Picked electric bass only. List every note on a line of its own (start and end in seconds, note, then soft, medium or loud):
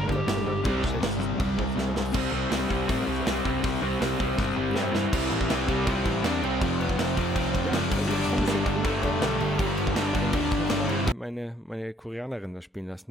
0.00 0.20 G1 medium
0.28 0.42 G1 medium
0.47 0.61 G1 medium
0.65 0.80 C2 loud
0.84 0.99 C2 medium
1.02 1.32 G1 medium
1.40 1.69 C2 loud
1.76 1.91 C2 medium
1.95 2.10 C2 medium
2.14 2.26 C2 medium
2.32 2.44 C2 medium
2.52 2.63 C2 medium
2.70 2.82 C2 medium
2.89 3.00 A2 loud
3.08 3.19 C2 medium
3.27 3.38 C2 medium
3.45 3.56 C2 medium
3.64 3.75 C2 loud
3.82 3.94 C2 medium
4.01 4.12 C2 loud
4.20 4.31 C2 medium
4.38 4.50 G1 loud
4.58 4.69 G1 medium
4.75 4.87 G2 loud
4.95 5.06 G2 medium
5.13 5.30 C2 loud
5.32 5.49 A1 medium
5.51 5.68 C2 loud
5.69 5.86 C2 medium
5.87 6.05 C2 loud
6.06 6.23 A1 medium
6.24 6.41 E2 medium
6.42 6.60 C2 medium
6.62 6.79 F1 loud
6.80 6.97 F1 medium
6.98 7.16 F1 loud
7.18 7.35 F1 loud
7.36 7.53 C2 medium
7.54 7.71 F1 medium
7.72 7.90 F#1 medium
7.91 8.07 G1 loud
8.08 8.26 G1 loud
8.26 8.45 F1 medium
8.47 8.64 G1 loud
8.66 8.83 G1 loud
8.84 9.02 G1 loud
9.03 9.20 F1 medium
9.22 9.39 B1 loud
9.41 9.58 G1 medium
9.59 9.76 G1 medium
9.79 9.95 G1 medium
9.97 10.14 G1 loud
10.15 10.32 G1 loud
10.33 10.50 D2 loud
10.52 10.69 G1 medium
10.70 10.87 G1 medium
10.89 11.09 G1 medium
11.08 11.12 C2 loud